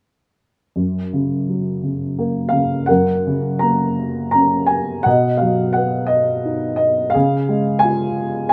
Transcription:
0.76 F#2
1.13 C#3
1.49 F#3
1.83 C#3
2.19 A#3
2.49 C#3 F5
2.86 F#2 A#4 F#5
3.27 C#3
3.59 A#3 A#5
4.31 C#4 A#5
4.67 G#5
5.03 B2 D#5 F#5
5.37 F5
5.42 F#3
5.73 B3 F#5
6.07 D#5
6.45 D#4
6.76 D#5
7.10 F5
7.14 C#3 G#4
7.49 G#3
7.79 G#5
7.84 F4
8.49 G#5

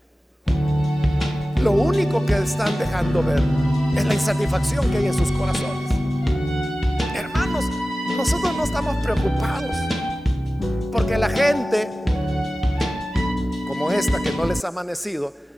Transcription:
0.47 D2 D3 F#3 C#4 E4 A4 F#5, kick, closed hi-hat
0.68 closed hi-hat
0.84 closed hi-hat
1.03 C#2, kick, closed hi-hat
1.20 snare, closed hi-hat
1.40 muted fingered electric bass stroke, closed hi-hat
1.55 B1 D3 A3 B3 F#4 D5 A5, kick, closed hi-hat
1.77 closed hi-hat
1.93 closed hi-hat
2.12 closed hi-hat
2.29 kick, closed hi-hat
2.48 closed hi-hat
2.65 snare, closed hi-hat
2.85 A1, closed hi-hat
3.00 A1 D3 A3 B3 E4, open hi-hat
3.21 closed hi-hat
3.35 C2 D3 B3 C4 G4 E5 B5, kick, closed hi-hat
3.39 E4
3.58 closed hi-hat
3.74 closed hi-hat
3.92 E2, closed hi-hat
4.09 snare, closed hi-hat
4.29 muted fingered electric bass stroke, closed hi-hat
4.46 C2, open hi-hat
4.66 closed hi-hat
4.81 A1 C#3 G3 B3 F#4 G4 F#5 C#6, kick, closed hi-hat
5.01 muted fingered electric bass stroke, closed hi-hat
5.18 F#1, kick, closed hi-hat
5.37 closed hi-hat
5.53 snare, closed hi-hat
5.74 closed hi-hat
5.90 C#3 G3 B3 E4, kick, closed hi-hat
6.10 closed hi-hat
6.22 E3 F5
6.26 D2 C#4 D4 F#4 F#5, kick, closed hi-hat
6.47 closed hi-hat
6.63 closed hi-hat
6.83 C#2, kick, closed hi-hat
6.99 A5, snare, closed hi-hat
7.19 muted fingered electric bass stroke, closed hi-hat
7.34 B1 F#3 B3 D4 A4, kick, open hi-hat
7.38 B5
7.55 closed hi-hat
7.71 B5, closed hi-hat
7.91 closed hi-hat
8.06 F#3 B3 D4 A4, snare, closed hi-hat
8.27 kick, closed hi-hat
8.43 snare, closed hi-hat
8.63 A1, closed hi-hat
8.80 A1 A5, closed hi-hat
9.00 closed hi-hat
9.15 C2 E3 C4 D4 A#4, kick, closed hi-hat
9.19 G5
9.25 B4
9.36 closed hi-hat
9.53 closed hi-hat
9.72 E2, closed hi-hat
9.89 snare, closed hi-hat
10.08 muted fingered electric bass stroke, closed hi-hat
10.26 C2, kick, closed hi-hat
10.45 closed hi-hat
10.59 A1 G3 C#4 F#4 B4, closed hi-hat
10.81 muted fingered electric bass stroke, closed hi-hat
10.96 F#1 G3 C#4 F#4 C#5 E5, kick, closed hi-hat
11.17 F#5, closed hi-hat
11.34 G5, snare, closed hi-hat
11.53 A5, closed hi-hat
11.72 closed hi-hat
11.91 closed hi-hat
12.05 D2 F#3 D4 E4 B4 F#5, kick, closed hi-hat
12.15 C#5
12.28 closed hi-hat
12.44 closed hi-hat
12.63 C#2, kick, closed hi-hat
12.79 A5, snare, closed hi-hat
12.99 muted fingered electric bass stroke, closed hi-hat
13.14 B1 F#3 B3 D4 A4 B5, kick, closed hi-hat
13.37 closed hi-hat
13.51 B5, closed hi-hat
13.72 closed hi-hat
13.87 F#3 B3 D4 A4, closed hi-hat
14.08 kick, closed hi-hat
14.24 snare, closed hi-hat
14.43 A1, closed hi-hat

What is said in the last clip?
lo único que están dejando ver es la insatisfacción que hay en sus corazones. Hermanos, nosotros no estamos preocupados porque la gente como esta que no les ha amanecido,